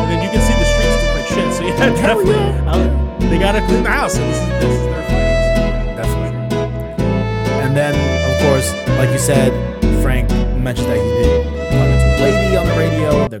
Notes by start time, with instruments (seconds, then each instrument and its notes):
Already playing: upright bass A1, violin A4
0.21 violin D5
0.34 upright bass E1, steel-string acoustic guitar E3 A3 C4 E4 B4
0.82 steel-string acoustic guitar E3 A3 C4 E4 B4
1.30 upright bass F#1, steel-string acoustic guitar C#3 E3 F#3 A#3 C#4 E4 F#4 A#4, violin C5
1.64 violin A#4
1.77 steel-string acoustic guitar C#3 E3 F#3 A#3 C#4 E4 F#4 A#4
2.24 upright bass C#2, steel-string acoustic guitar C#3 E3 F#3 A#3 C#4 E4 F#4 A#4
2.73 steel-string acoustic guitar C#3 E3 F#3 A#3 C#4 E4 F#4 A#4
3.19 upright bass F#1, steel-string acoustic guitar B2 F#3 A3 B3 D#4 F#4 A4
3.24 violin A4
3.68 steel-string acoustic guitar B2 F#3 A3 B3 D#4 F#4 A4
4.03 violin C#5
4.13 upright bass B1, steel-string acoustic guitar B2 F#3 A3 B3 D#4 F#4 A4
4.18 violin D#5
4.50 violin C#5
4.61 steel-string acoustic guitar B2 F#3 A3 B3 D#4 F#4 A4
4.66 violin B4
4.96 violin E5
5.08 upright bass E1, steel-string acoustic guitar E3 G#3 B3 E4 G#4
5.55 steel-string acoustic guitar E3 G#3 B3 E4 G#4
6.03 upright bass B1, steel-string acoustic guitar E3 G#3 B3 E4 G#4
6.50 steel-string acoustic guitar E3 G#3 B3 E4 G#4
6.98 upright bass A1, steel-string acoustic guitar E3 G3 C4 E4 A4, violin A4
7.45 steel-string acoustic guitar E3 G3 C4 E4 A4
7.79 violin D5
7.92 upright bass E2, steel-string acoustic guitar E3 G3 C4 E4 A4
8.39 steel-string acoustic guitar E3 G3 C4 E4 A4
8.86 upright bass B1, steel-string acoustic guitar B2 F#3 A3 D#4 F#4 B4, violin C#5
9.22 violin B4
9.34 steel-string acoustic guitar B2 F#3 A3 D#4 F#4 B4
9.82 upright bass F#1, steel-string acoustic guitar B2 F#3 A3 D#4 F#4 B4
10.29 steel-string acoustic guitar B2 F#3 A3 D#4 F#4 B4
10.76 upright bass E2, steel-string acoustic guitar E3 B3 D4 G#4 B4
10.81 violin B4
11.22 upright bass D2, steel-string acoustic guitar E3 B3 D4 G#4 B4
11.58 violin E5
11.70 upright bass C2, steel-string acoustic guitar E3 B3 D4 G#4 B4
12.17 upright bass B1, steel-string acoustic guitar E3 B3 D4 G#4 B4
12.64 upright bass A1, steel-string acoustic guitar E3 G3 C4 E4 A4
12.70 violin D5
12.98 violin C5
13.11 upright bass A1, steel-string acoustic guitar E3 G3 C4 E4 A4